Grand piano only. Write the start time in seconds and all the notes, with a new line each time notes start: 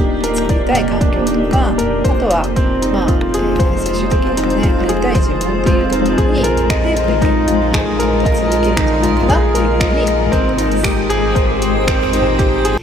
Already playing: D4 D#4 G4 A#4 D5
0.24 A#4
0.49 D5
1.01 D4
1.26 D#4
1.52 G4
1.78 A#4
2.04 C5
2.56 C4
2.82 D#4
3.08 F4
3.34 G#4
3.59 C5
4.11 C4
4.37 D#4
4.63 F4
4.89 G#4
5.15 C5
5.66 C4
5.92 D#4
6.18 G#4
6.43 A#4
6.70 D#5
7.22 D#4
7.48 F4
7.73 G#4
7.99 A#4
8.25 D#5
8.77 D#4
9.03 F4
9.29 G#4
9.55 A#4
9.80 D#5
10.32 C4
10.58 D#4
10.83 G4
11.10 G#4
11.35 C5
11.87 C4
12.13 D#4
12.39 G4
12.65 G#4